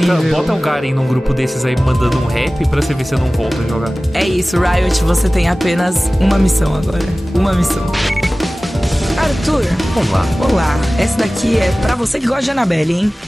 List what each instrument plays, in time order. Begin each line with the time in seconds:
Already playing: ambient pad G3 C4 E5, felt piano A3 E4 G4 B4 C5, riser
0.03 snare, closed hi-hat
0.12 shaker
0.20 closed hi-hat, high bongo, shaker
0.30 closed hi-hat
0.37 felt piano A3 E4 G4 B4 C5
0.62 felt piano A3 E4 G4 B4 C5
0.71 felt piano A3 E4 G4 B4 C5
0.97 felt piano A3 E4 G4 B4 C5
1.06 felt piano A3 E4 G4 B4 C5
1.24 felt piano A3 E4 G4 B4 C5
1.41 felt piano A3 E4 G4 B4 C5
1.59 felt piano A3 E4 G4 B4 C5
1.76 sub bass D2, felt piano D3 D4 F4 C5 E5, ambient pad F3 A3 C4 E5, flute C6, kick, closed hi-hat, impact
1.86 snare, high bongo, shaker
1.95 kick, closed hi-hat, shaker
2.02 felt piano D3 D4 F4 C5 E5, snare
2.12 snare, closed hi-hat, high bongo
2.21 shaker
2.30 flute A5, closed hi-hat, shaker
2.47 flute G5, closed hi-hat, high bongo
2.56 closed hi-hat
2.64 sub bass D2, kick, closed hi-hat, shaker
2.73 closed hi-hat, high bongo
2.82 flute F5, snare, closed hi-hat
2.91 shaker
2.99 flute E5, closed hi-hat, shaker
3.09 closed hi-hat, high bongo
3.16 sub bass D2, felt piano D3 D4 F4 C5 E5, kick, closed hi-hat
3.26 snare, shaker
3.34 kick, closed hi-hat, high bongo, shaker
3.42 felt piano D3 D4 F4 C5 E5, snare
3.52 snare, closed hi-hat
3.61 shaker
3.69 closed hi-hat, high bongo, shaker
3.86 closed hi-hat
3.96 closed hi-hat, high bongo
4.04 kick, closed hi-hat, shaker
4.13 closed hi-hat
4.21 snare, closed hi-hat
4.30 kick, high bongo, shaker
4.39 ambient pad G3 C4 E4, closed hi-hat, shaker
4.48 snare, closed hi-hat
4.55 sub bass A1, felt piano A3 E4 B4 C5 G5, flute C6, kick, closed hi-hat, high bongo
4.65 snare, shaker
4.74 kick, closed hi-hat, shaker
4.81 felt piano A3 E4 B4 C5 G5, snare
4.91 snare, closed hi-hat, high bongo
5.00 shaker
5.08 flute A5, closed hi-hat, shaker
5.17 high bongo
5.26 flute G5, closed hi-hat
5.35 closed hi-hat
5.43 kick, closed hi-hat, shaker
5.53 flute G5, closed hi-hat, high bongo
5.61 snare, closed hi-hat
5.70 shaker
5.78 flute A5, closed hi-hat, high bongo, shaker
5.88 closed hi-hat
5.95 sub bass A1, felt piano A3 E4 B4 C5 G5, kick, closed hi-hat
6.05 snare, shaker
6.13 kick, closed hi-hat, high bongo, shaker
6.21 felt piano A3 E4 B4 C5 G5, snare
6.31 snare, closed hi-hat
6.40 high bongo, shaker
6.48 closed hi-hat, shaker
6.65 sub bass E1, closed hi-hat
6.75 closed hi-hat, high bongo
6.83 sub bass A1, kick, closed hi-hat, shaker
6.92 closed hi-hat
7.00 sub bass E1, snare, closed hi-hat, high bongo
7.10 kick, shaker
7.18 sub bass D2, closed hi-hat, shaker
7.27 snare, closed hi-hat
7.35 sub bass G1, felt piano G3 D4 A4 A#4 F5, ambient pad A#3 F4 D6, flute D6, kick, closed hi-hat
7.45 snare, high bongo, shaker
7.53 kick, closed hi-hat, shaker
7.60 felt piano G3 D4 A4 A#4 F5, snare
7.70 snare, closed hi-hat, high bongo
7.80 shaker
7.88 flute A#5, closed hi-hat, shaker
8.05 flute A5, closed hi-hat, high bongo
8.14 closed hi-hat
8.23 sub bass G1, kick, closed hi-hat, shaker
8.32 closed hi-hat, high bongo
8.40 flute G5, snare, closed hi-hat
8.49 shaker
8.58 flute F5, closed hi-hat, shaker
8.67 closed hi-hat, high bongo
8.74 sub bass G1, felt piano G3 D4 A4 A#4 F5, kick, closed hi-hat
8.84 snare, shaker
8.91 kick, closed hi-hat, high bongo, shaker
9.00 felt piano G3 D4 G4 A#4 F5, snare
9.10 snare, closed hi-hat
9.19 shaker
9.26 closed hi-hat, high bongo, shaker
9.45 closed hi-hat
9.53 closed hi-hat, high bongo
9.62 kick, closed hi-hat, shaker
9.72 closed hi-hat
9.79 flute A#5, snare, closed hi-hat
9.88 kick, high bongo, shaker
9.97 closed hi-hat, shaker
10.06 snare, closed hi-hat
10.13 sub bass C2, felt piano C3 C4 D#4 A#4 D5, ambient pad G3 D#4, flute G5, kick, closed hi-hat, high bongo
10.24 snare, shaker
10.32 kick, closed hi-hat, shaker
10.40 felt piano C3 C4 D#4 A#4 D#5, snare
10.49 snare, closed hi-hat, high bongo
10.59 shaker
10.67 flute F5, closed hi-hat, shaker
10.76 high bongo
10.84 closed hi-hat
10.94 closed hi-hat
11.02 kick, closed hi-hat, shaker
11.11 closed hi-hat, high bongo
11.19 flute D#5, snare, closed hi-hat
11.28 shaker
11.36 closed hi-hat, high bongo, shaker
11.46 closed hi-hat
11.53 sub bass C2, felt piano C3 C4 D#4 A#4 D5, flute G5, kick, closed hi-hat
11.63 snare, shaker
11.71 kick, closed hi-hat, high bongo, shaker
11.79 felt piano C3 C4 D#4 A#4 D5, snare
11.89 snare, closed hi-hat